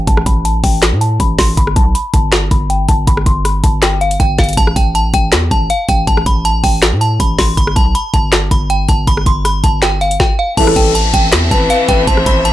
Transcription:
0.07 808-style bass A1, synth bell A5, kick, closed hi-hat
0.17 cross-stick
0.26 808-style bass A1, synth bell B5, kick, closed hi-hat
0.45 synth bell A5, closed hi-hat
0.64 808-style bass A1, synth bell G5, kick, open hi-hat
0.82 snare, clap, closed hi-hat
0.92 808-style bass A2
1.01 synth bell A5, closed hi-hat
1.20 808-style bass A1, synth bell B5, kick, closed hi-hat
1.38 808-style bass A1, synth bell C6, kick, snare, open hi-hat
1.57 808-style bass G1, synth bell B5, kick, closed hi-hat
1.67 cross-stick
1.76 808-style bass B1, synth bell A5, kick, closed hi-hat
1.95 synth bell B5, closed hi-hat
2.14 808-style bass G1, synth bell A5, kick, closed hi-hat
2.32 snare, clap, closed hi-hat
2.51 808-style bass G1, synth bell B5, kick, closed hi-hat
2.70 synth bell G5, closed hi-hat
2.88 808-style bass G1, synth bell A5, kick, closed hi-hat
3.07 808-style bass G1, synth bell B5, kick, closed hi-hat
3.17 cross-stick
3.26 808-style bass G1, synth bell C6, kick, closed hi-hat
3.45 synth bell B5, cross-stick, closed hi-hat
3.64 808-style bass G1, synth bell A5, kick, closed hi-hat
3.82 synth bell G5, snare, clap, closed hi-hat
4.01 synth bell F5, closed hi-hat
4.11 closed hi-hat
4.20 808-style bass G1, synth bell G5, kick, closed hi-hat
4.38 808-style bass G1, synth bell F5, kick, snare, closed hi-hat, open hi-hat
4.44 closed hi-hat
4.49 closed hi-hat
4.53 closed hi-hat
4.57 808-style bass A1, synth bell A5, kick, closed hi-hat
4.67 cross-stick
4.76 808-style bass A1, synth bell G5, kick, closed hi-hat
4.95 synth bell A5, closed hi-hat
5.14 808-style bass A1, synth bell G5, kick, closed hi-hat
5.32 808-style bass E2, snare, clap, closed hi-hat
5.51 808-style bass A1, synth bell A5, kick, closed hi-hat
5.70 synth bell F5, closed hi-hat
5.88 808-style bass A1, synth bell G5, kick, closed hi-hat
6.07 808-style bass A1, synth bell A5, kick, closed hi-hat
6.17 cross-stick
6.26 808-style bass A1, synth bell B5, kick, closed hi-hat
6.45 synth bell A5, closed hi-hat
6.64 808-style bass A1, synth bell G5, kick, open hi-hat
6.82 snare, clap, closed hi-hat
6.92 808-style bass A2
7.01 synth bell A5, closed hi-hat
7.20 808-style bass A1, synth bell B5, kick, closed hi-hat
7.38 808-style bass A1, synth bell C6, kick, snare, open hi-hat
7.57 808-style bass G1, synth bell B5, kick, closed hi-hat
7.67 cross-stick
7.76 808-style bass B1, synth bell A5, kick, closed hi-hat
7.95 synth bell B5, closed hi-hat
8.14 808-style bass G1, synth bell A5, kick, closed hi-hat
8.32 snare, clap, closed hi-hat
8.51 808-style bass G1, synth bell B5, kick, closed hi-hat
8.70 synth bell G5, closed hi-hat
8.88 808-style bass G1, synth bell A5, kick, closed hi-hat
9.07 808-style bass G1, synth bell B5, kick, closed hi-hat
9.17 cross-stick
9.26 808-style bass G1, synth bell C6, kick, closed hi-hat
9.45 synth bell B5, cross-stick, closed hi-hat
9.64 808-style bass G1, synth bell A5, kick, closed hi-hat
9.82 synth bell G5, snare, clap, closed hi-hat
10.01 synth bell F5, closed hi-hat
10.11 closed hi-hat
10.20 synth bell G5, kick, snare
10.39 synth bell F5
10.57 808-style bass A1, brass ensemble C2 A2 E3, string section E3 C4 A4 E5, soft synth lead A4, synth bell A5, kick, closed hi-hat, downlifter
10.67 cross-stick
10.76 808-style bass A1, synth bell G5, kick, closed hi-hat
10.95 synth bell A5, closed hi-hat
11.14 808-style bass A1, synth bell G5, kick, closed hi-hat
11.32 808-style bass E2, snare, clap, closed hi-hat
11.51 808-style bass A1, soft synth lead B4, synth bell A5, kick, closed hi-hat
11.70 synth bell F5, closed hi-hat
11.88 808-style bass A1, synth bell G5, kick, closed hi-hat
12.07 808-style bass A1, soft synth lead C5, synth bell A5, kick, closed hi-hat
12.17 cross-stick
12.26 808-style bass A1, synth bell B5, kick, closed hi-hat
12.45 synth bell A5, closed hi-hat

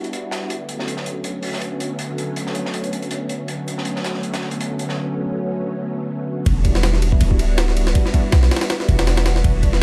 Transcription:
Already playing: string machine G3 B3 D4 E4 F#4
0.04 closed hi-hat
0.13 closed hi-hat
0.31 snare, closed hi-hat
0.50 string machine D3 F#3 A3 B3 C#4, closed hi-hat
0.69 closed hi-hat
0.79 snare
0.88 closed hi-hat
0.97 snare
1.06 closed hi-hat
1.24 closed hi-hat
1.43 open hi-hat
1.53 snare
1.61 closed hi-hat
1.80 closed hi-hat
1.99 closed hi-hat
2.18 closed hi-hat
2.36 closed hi-hat
2.47 snare
2.55 closed hi-hat
2.66 snare
2.74 closed hi-hat
2.84 closed hi-hat
2.93 closed hi-hat
3.02 closed hi-hat
3.11 closed hi-hat
3.29 closed hi-hat
3.48 string machine D3 F#3 A3 B3 C#4, closed hi-hat
3.68 closed hi-hat
3.78 snare
3.85 closed hi-hat
3.96 snare
4.04 snare, closed hi-hat
4.14 snare
4.23 closed hi-hat
4.34 snare, closed hi-hat
4.41 snare
4.51 closed hi-hat
4.61 closed hi-hat
4.79 closed hi-hat
4.89 snare
6.46 808-style bass E1, string machine G3 B3 D4 E4 F#4, kick, ride
6.65 kick, ride
6.75 snare
6.83 snare, ride
6.94 snare
7.02 string machine G3 B3 D4 E4 F#4, ride
7.12 kick
7.21 808-style bass D1, ride
7.31 kick
7.39 ride
7.58 snare, ride
7.68 snare
7.77 ride
7.87 snare
7.95 string machine G3 B3 D4 E4 F#4, kick, ride
8.06 snare
8.14 kick, ride
8.32 808-style bass B1, snare, ride
8.43 snare
8.51 string machine G3 B3 D4 E4 F#4, snare, ride
8.56 snare, ride
8.61 snare, ride
8.70 snare, ride
8.80 snare
8.88 808-style bass E1, kick, ride
8.99 snare, ride
9.07 snare, ride
9.17 snare, ride
9.26 snare, ride
9.36 snare
9.44 808-style bass E1, string machine G3 B3 D4 E4 F#4, kick, ride
9.63 kick, ride
9.73 snare

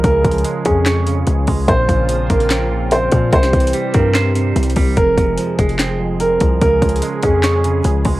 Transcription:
Already playing: analog synth pad F3 G#3 G#4
0.04 808-style bass C#2, clean electric guitar C#3, analog synth pad C#4, grand piano A#4, kick, closed hi-hat
0.24 808-style bass C#2, clean electric guitar F3, kick, closed hi-hat
0.31 closed hi-hat
0.38 closed hi-hat
0.44 clean electric guitar G#3, closed hi-hat
0.65 808-style bass F2, clean electric guitar C#4, grand piano G#4, kick, closed hi-hat
0.86 clean electric guitar C#5, snare, clap, closed hi-hat
1.07 clean electric guitar C#3, closed hi-hat
1.27 808-style bass C#2, closed hi-hat
1.47 808-style bass C#2, clean electric guitar G#3, kick, open hi-hat
1.68 808-style bass A#1, clean electric guitar A#2, analog synth pad C#3 A#3 C4 F4, grand piano C5, kick, closed hi-hat
1.89 808-style bass A#1, clean electric guitar C#3, kick, closed hi-hat
2.09 clean electric guitar F3, closed hi-hat
2.30 808-style bass A#1, clean electric guitar A#3, grand piano A#4, kick, closed hi-hat
2.40 closed hi-hat
2.50 clean electric guitar C4, snare, clap, closed hi-hat
2.71 clean electric guitar A#2
2.91 grand piano C5, closed hi-hat
3.12 808-style bass A#2, clean electric guitar F3, kick, closed hi-hat
3.33 808-style bass C2, clean electric guitar C3, analog synth pad E3 G3 G4, grand piano C5, kick, closed hi-hat
3.43 snare
3.53 808-style bass C2, clean electric guitar E3, kick, closed hi-hat
3.60 closed hi-hat
3.67 closed hi-hat
3.73 clean electric guitar G3, closed hi-hat
3.94 808-style bass G2, clean electric guitar C4, grand piano A#4, kick, closed hi-hat
4.15 clean electric guitar C5, snare, clap, closed hi-hat
4.35 clean electric guitar C3, closed hi-hat
4.56 808-style bass C2, closed hi-hat
4.63 closed hi-hat
4.70 closed hi-hat
4.76 808-style bass C2, clean electric guitar G3, kick, open hi-hat
4.97 808-style bass F1, clean electric guitar F2, analog synth pad F3 G#3 G#4, grand piano A#4, kick, closed hi-hat
5.18 808-style bass F1, clean electric guitar C3, kick, closed hi-hat
5.38 clean electric guitar F3, closed hi-hat
5.58 808-style bass F1, clean electric guitar G#3, grand piano G#4, kick, closed hi-hat
5.69 closed hi-hat
5.79 clean electric guitar C4, snare, clap, closed hi-hat
6.00 clean electric guitar F2
6.20 grand piano A#4, closed hi-hat
6.40 808-style bass C2, clean electric guitar F3, kick, closed hi-hat
6.61 808-style bass C#2, clean electric guitar C#3, analog synth pad G#3 C#4 G#4, grand piano A#4, kick, closed hi-hat
6.82 808-style bass C#2, clean electric guitar F3, kick, closed hi-hat
6.89 closed hi-hat
6.96 closed hi-hat
7.02 clean electric guitar G#3, closed hi-hat
7.23 808-style bass F2, clean electric guitar C#4, grand piano G#4, kick, closed hi-hat
7.43 clean electric guitar C#5, snare, clap, closed hi-hat
7.64 clean electric guitar C#3, closed hi-hat
7.84 808-style bass C#2, closed hi-hat
8.05 808-style bass C#2, clean electric guitar G#3, kick, open hi-hat

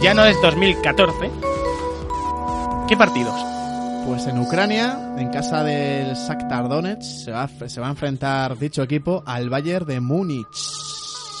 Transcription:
Already playing: grand piano D3 B3 G4, glass harmonica G3 G4 B4 D5
0.07 vibraphone C#5 C#6
0.30 glass harmonica E4, vibraphone B4 B5
0.52 vibraphone A4 A5
0.97 vibraphone B4 B5
1.42 vibraphone C#5 C#6
1.65 vibraphone B4 B5
2.10 glass harmonica B3 B4 D5 F#5, vibraphone B5

